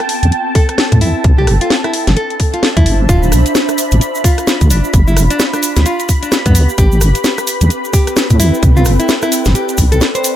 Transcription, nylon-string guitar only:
0, 0, Header, 1, 2, 480
1, 0, Start_track
1, 0, Tempo, 461538
1, 1294, Time_signature, 4, 2, 24, 8
1, 10767, End_track
2, 0, Start_track
2, 0, Title_t, "Nylon-string guitar"
2, 0, Program_c, 0, 24
2, 575, Note_on_c, 0, 69, 90
2, 913, Note_off_c, 0, 69, 0
2, 1053, Note_on_c, 0, 64, 94
2, 1295, Note_off_c, 0, 64, 0
2, 1439, Note_on_c, 0, 67, 91
2, 1583, Note_off_c, 0, 67, 0
2, 1678, Note_on_c, 0, 65, 85
2, 1823, Note_off_c, 0, 65, 0
2, 1918, Note_on_c, 0, 64, 94
2, 2159, Note_off_c, 0, 64, 0
2, 2255, Note_on_c, 0, 69, 94
2, 2496, Note_off_c, 0, 69, 0
2, 2639, Note_on_c, 0, 65, 84
2, 2784, Note_off_c, 0, 65, 0
2, 2880, Note_on_c, 0, 64, 92
2, 3120, Note_off_c, 0, 64, 0
2, 3215, Note_on_c, 0, 65, 98
2, 3456, Note_off_c, 0, 65, 0
2, 4413, Note_on_c, 0, 65, 92
2, 4752, Note_off_c, 0, 65, 0
2, 4895, Note_on_c, 0, 62, 98
2, 5136, Note_off_c, 0, 62, 0
2, 5280, Note_on_c, 0, 64, 95
2, 5424, Note_off_c, 0, 64, 0
2, 5518, Note_on_c, 0, 62, 91
2, 5663, Note_off_c, 0, 62, 0
2, 5759, Note_on_c, 0, 62, 92
2, 6000, Note_off_c, 0, 62, 0
2, 6094, Note_on_c, 0, 65, 95
2, 6336, Note_off_c, 0, 65, 0
2, 6477, Note_on_c, 0, 62, 93
2, 6622, Note_off_c, 0, 62, 0
2, 6719, Note_on_c, 0, 59, 98
2, 6959, Note_off_c, 0, 59, 0
2, 7053, Note_on_c, 0, 67, 107
2, 7295, Note_off_c, 0, 67, 0
2, 8252, Note_on_c, 0, 67, 94
2, 8591, Note_off_c, 0, 67, 0
2, 8733, Note_on_c, 0, 64, 99
2, 8975, Note_off_c, 0, 64, 0
2, 9117, Note_on_c, 0, 65, 94
2, 9262, Note_off_c, 0, 65, 0
2, 9356, Note_on_c, 0, 64, 92
2, 9502, Note_off_c, 0, 64, 0
2, 9596, Note_on_c, 0, 64, 98
2, 9838, Note_off_c, 0, 64, 0
2, 9931, Note_on_c, 0, 67, 94
2, 10174, Note_off_c, 0, 67, 0
2, 10316, Note_on_c, 0, 69, 92
2, 10462, Note_off_c, 0, 69, 0
2, 10556, Note_on_c, 0, 72, 93
2, 10767, Note_off_c, 0, 72, 0
2, 10767, End_track
0, 0, End_of_file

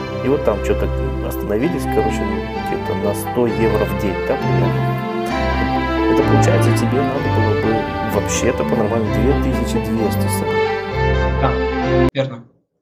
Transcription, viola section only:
0, 0, Header, 1, 2, 480
1, 0, Start_track
1, 0, Key_signature, 0, "major"
1, 0, Tempo, 481928
1, 1619, Time_signature, 4, 2, 24, 8
1, 2086, Tempo, 458015
1, 6406, Tempo, 472441
1, 9766, Tempo, 460829
1, 12437, End_track
2, 0, Start_track
2, 0, Title_t, "Viola section"
2, 0, Program_c, 0, 48
2, 0, Note_on_c, 0, 64, 44
2, 0, Note_on_c, 0, 67, 44
2, 148, Note_off_c, 0, 67, 0
2, 149, Note_off_c, 0, 64, 0
2, 160, Note_on_c, 0, 67, 41
2, 161, Note_on_c, 0, 64, 42
2, 1386, Note_off_c, 0, 64, 0
2, 1386, Note_off_c, 0, 67, 0
2, 1619, Note_on_c, 0, 60, 46
2, 2053, Note_off_c, 0, 60, 0
2, 2079, Note_on_c, 0, 57, 52
2, 2557, Note_off_c, 0, 57, 0
2, 2566, Note_on_c, 0, 55, 47
2, 3053, Note_off_c, 0, 55, 0
2, 3053, Note_on_c, 0, 52, 53
2, 3540, Note_on_c, 0, 53, 55
2, 3541, Note_off_c, 0, 52, 0
2, 4483, Note_off_c, 0, 53, 0
2, 4500, Note_on_c, 0, 57, 66
2, 4961, Note_off_c, 0, 57, 0
2, 4973, Note_on_c, 0, 57, 67
2, 5445, Note_off_c, 0, 57, 0
2, 5452, Note_on_c, 0, 60, 67
2, 5917, Note_off_c, 0, 60, 0
2, 5924, Note_on_c, 0, 64, 74
2, 6402, Note_on_c, 0, 62, 79
2, 6404, Note_off_c, 0, 64, 0
2, 6872, Note_on_c, 0, 60, 76
2, 6875, Note_off_c, 0, 62, 0
2, 7356, Note_off_c, 0, 60, 0
2, 7358, Note_on_c, 0, 62, 67
2, 9015, Note_off_c, 0, 62, 0
2, 9291, Note_on_c, 0, 60, 63
2, 9733, Note_off_c, 0, 60, 0
2, 9764, Note_on_c, 0, 57, 57
2, 10245, Note_off_c, 0, 57, 0
2, 10247, Note_on_c, 0, 55, 59
2, 11209, Note_off_c, 0, 55, 0
2, 11210, Note_on_c, 0, 53, 60
2, 11678, Note_off_c, 0, 53, 0
2, 11684, Note_on_c, 0, 60, 74
2, 12437, Note_off_c, 0, 60, 0
2, 12437, End_track
0, 0, End_of_file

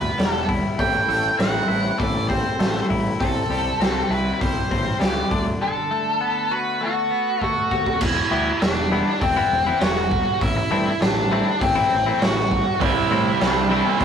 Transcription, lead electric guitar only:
0, 0, Header, 1, 2, 480
1, 0, Start_track
1, 0, Key_signature, 1, "minor"
1, 0, Tempo, 601202
1, 628, Time_signature, 4, 2, 24, 8
1, 11210, End_track
2, 0, Start_track
2, 0, Title_t, "Lead electric guitar"
2, 0, Program_c, 0, 29
2, 0, Note_on_c, 0, 71, 69
2, 256, Note_off_c, 0, 71, 0
2, 256, Note_on_c, 0, 69, 69
2, 355, Note_off_c, 0, 69, 0
2, 633, Note_on_c, 0, 79, 100
2, 1105, Note_off_c, 0, 79, 0
2, 1108, Note_on_c, 0, 78, 93
2, 1585, Note_on_c, 0, 74, 81
2, 1606, Note_off_c, 0, 78, 0
2, 1812, Note_off_c, 0, 74, 0
2, 1826, Note_on_c, 0, 72, 72
2, 2279, Note_off_c, 0, 72, 0
2, 2555, Note_on_c, 0, 69, 76
2, 3279, Note_on_c, 0, 71, 88
2, 3300, Note_off_c, 0, 69, 0
2, 3454, Note_off_c, 0, 71, 0
2, 3463, Note_on_c, 0, 71, 67
2, 3519, Note_off_c, 0, 71, 0
2, 3524, Note_on_c, 0, 72, 85
2, 3971, Note_off_c, 0, 72, 0
2, 3998, Note_on_c, 0, 74, 83
2, 4334, Note_off_c, 0, 74, 0
2, 4485, Note_on_c, 0, 69, 82
2, 5207, Note_on_c, 0, 71, 91
2, 5225, Note_off_c, 0, 69, 0
2, 5452, Note_off_c, 0, 71, 0
2, 5452, Note_on_c, 0, 66, 65
2, 5920, Note_off_c, 0, 66, 0
2, 5930, Note_on_c, 0, 66, 72
2, 5937, Note_on_c, 0, 78, 85
2, 6374, Note_off_c, 0, 66, 0
2, 6406, Note_on_c, 0, 64, 78
2, 6412, Note_off_c, 0, 78, 0
2, 6415, Note_on_c, 0, 76, 101
2, 6851, Note_off_c, 0, 64, 0
2, 6879, Note_on_c, 0, 62, 61
2, 6888, Note_on_c, 0, 74, 86
2, 6902, Note_off_c, 0, 76, 0
2, 7327, Note_off_c, 0, 62, 0
2, 7331, Note_off_c, 0, 74, 0
2, 7354, Note_on_c, 0, 60, 63
2, 7361, Note_on_c, 0, 72, 87
2, 7804, Note_off_c, 0, 60, 0
2, 7844, Note_on_c, 0, 66, 72
2, 7846, Note_on_c, 0, 78, 71
2, 7853, Note_off_c, 0, 72, 0
2, 8288, Note_off_c, 0, 66, 0
2, 8319, Note_off_c, 0, 78, 0
2, 8322, Note_on_c, 0, 76, 79
2, 8325, Note_on_c, 0, 64, 63
2, 8766, Note_off_c, 0, 64, 0
2, 8766, Note_off_c, 0, 76, 0
2, 8796, Note_on_c, 0, 62, 68
2, 8799, Note_on_c, 0, 74, 86
2, 9241, Note_off_c, 0, 62, 0
2, 9271, Note_on_c, 0, 60, 65
2, 9276, Note_off_c, 0, 74, 0
2, 9279, Note_on_c, 0, 72, 79
2, 9718, Note_off_c, 0, 60, 0
2, 9755, Note_on_c, 0, 66, 59
2, 9761, Note_on_c, 0, 78, 78
2, 9766, Note_off_c, 0, 72, 0
2, 10199, Note_off_c, 0, 66, 0
2, 10233, Note_off_c, 0, 78, 0
2, 10236, Note_on_c, 0, 76, 91
2, 10242, Note_on_c, 0, 64, 76
2, 10680, Note_off_c, 0, 64, 0
2, 10704, Note_on_c, 0, 74, 84
2, 10707, Note_on_c, 0, 62, 67
2, 10723, Note_off_c, 0, 76, 0
2, 11079, Note_off_c, 0, 74, 0
2, 11079, Note_on_c, 0, 72, 84
2, 11151, Note_off_c, 0, 62, 0
2, 11183, Note_off_c, 0, 72, 0
2, 11210, End_track
0, 0, End_of_file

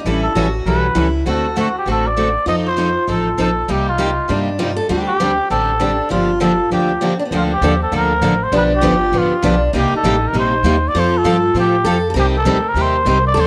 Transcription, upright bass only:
0, 0, Header, 1, 3, 480
1, 0, Start_track
1, 0, Key_signature, -2, "minor"
1, 0, Tempo, 302572
1, 84, Time_signature, 4, 2, 24, 8
1, 11612, Key_signature, -2, "major"
1, 21355, End_track
2, 0, Start_track
2, 0, Title_t, "Upright bass"
2, 0, Program_c, 0, 32
2, 75, Note_on_c, 0, 33, 69
2, 463, Note_off_c, 0, 33, 0
2, 555, Note_on_c, 0, 33, 69
2, 967, Note_off_c, 0, 33, 0
2, 1041, Note_on_c, 0, 35, 72
2, 1451, Note_off_c, 0, 35, 0
2, 1511, Note_on_c, 0, 37, 72
2, 1925, Note_off_c, 0, 37, 0
2, 1999, Note_on_c, 0, 38, 71
2, 2770, Note_off_c, 0, 38, 0
2, 2952, Note_on_c, 0, 33, 70
2, 3726, Note_off_c, 0, 33, 0
2, 3906, Note_on_c, 0, 41, 67
2, 4682, Note_off_c, 0, 41, 0
2, 4880, Note_on_c, 0, 33, 72
2, 5291, Note_off_c, 0, 33, 0
2, 5365, Note_on_c, 0, 34, 69
2, 5774, Note_off_c, 0, 34, 0
2, 5845, Note_on_c, 0, 36, 67
2, 6614, Note_off_c, 0, 36, 0
2, 6806, Note_on_c, 0, 43, 71
2, 7576, Note_off_c, 0, 43, 0
2, 7759, Note_on_c, 0, 38, 76
2, 8532, Note_off_c, 0, 38, 0
2, 8728, Note_on_c, 0, 33, 75
2, 9498, Note_off_c, 0, 33, 0
2, 9681, Note_on_c, 0, 31, 69
2, 10454, Note_off_c, 0, 31, 0
2, 10637, Note_on_c, 0, 38, 64
2, 11027, Note_off_c, 0, 38, 0
2, 11597, Note_on_c, 0, 38, 80
2, 12070, Note_off_c, 0, 38, 0
2, 12077, Note_on_c, 0, 39, 84
2, 12550, Note_off_c, 0, 39, 0
2, 12557, Note_on_c, 0, 38, 83
2, 13019, Note_off_c, 0, 38, 0
2, 13029, Note_on_c, 0, 33, 90
2, 13505, Note_off_c, 0, 33, 0
2, 13512, Note_on_c, 0, 35, 82
2, 13986, Note_off_c, 0, 35, 0
2, 14000, Note_on_c, 0, 31, 87
2, 14457, Note_off_c, 0, 31, 0
2, 14466, Note_on_c, 0, 33, 86
2, 14734, Note_off_c, 0, 33, 0
2, 14957, Note_on_c, 0, 35, 88
2, 15428, Note_off_c, 0, 35, 0
2, 15441, Note_on_c, 0, 36, 79
2, 15702, Note_off_c, 0, 36, 0
2, 15919, Note_on_c, 0, 33, 93
2, 16378, Note_off_c, 0, 33, 0
2, 16387, Note_on_c, 0, 34, 82
2, 16853, Note_off_c, 0, 34, 0
2, 16862, Note_on_c, 0, 39, 87
2, 17340, Note_off_c, 0, 39, 0
2, 17360, Note_on_c, 0, 41, 75
2, 17822, Note_off_c, 0, 41, 0
2, 17831, Note_on_c, 0, 43, 83
2, 18304, Note_off_c, 0, 43, 0
2, 18310, Note_on_c, 0, 45, 86
2, 18778, Note_off_c, 0, 45, 0
2, 18787, Note_on_c, 0, 41, 85
2, 19253, Note_off_c, 0, 41, 0
2, 19263, Note_on_c, 0, 36, 78
2, 19739, Note_off_c, 0, 36, 0
2, 19748, Note_on_c, 0, 38, 88
2, 20207, Note_off_c, 0, 38, 0
2, 20216, Note_on_c, 0, 39, 82
2, 20696, Note_off_c, 0, 39, 0
2, 20709, Note_on_c, 0, 36, 97
2, 21174, Note_off_c, 0, 36, 0
2, 21184, Note_on_c, 0, 38, 86
2, 21355, Note_off_c, 0, 38, 0
2, 21355, End_track
3, 0, Start_track
3, 0, Title_t, "Muted upright bass strokes"
3, 14753, Note_on_c, 9, 29, 37
3, 14912, Note_off_c, 9, 29, 0
3, 21355, End_track
0, 0, End_of_file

